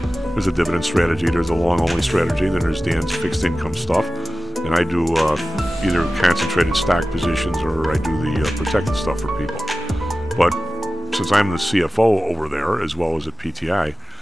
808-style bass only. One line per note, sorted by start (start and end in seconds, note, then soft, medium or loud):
0.04 0.63 E1 loud
0.96 1.26 F#2 loud
1.27 1.59 B1 loud
1.58 1.77 D2 loud
1.78 1.88 B2 loud
1.89 1.98 B1 loud
1.99 2.28 B2 loud
2.30 2.59 G1 loud
2.60 2.83 G1 loud
2.81 2.91 B2 loud
2.91 3.11 F#1 loud
3.32 3.75 D2 loud
3.73 3.85 B2 loud
3.84 3.94 D2 loud
5.58 6.18 E1 loud
6.61 7.20 E1 loud
7.23 7.76 B1 loud
7.74 7.86 D2 loud
7.84 7.94 B1 loud
7.95 8.17 A1 loud
8.15 8.35 B2 loud
8.36 8.46 B2 loud
8.46 8.78 B1 loud
8.77 8.87 F#2 loud
8.87 9.46 G1 loud
9.90 10.33 D2 loud
10.31 10.43 B2 loud
10.41 10.51 D2 loud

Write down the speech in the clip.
There's a dividend strategy. There's a long only strategy. Then there's Dan's fixed income stuff, and I do uh, either concentrated stock positions or I do the uh, protected stuff for people. But since I'm the CFO over there as well as at PTI,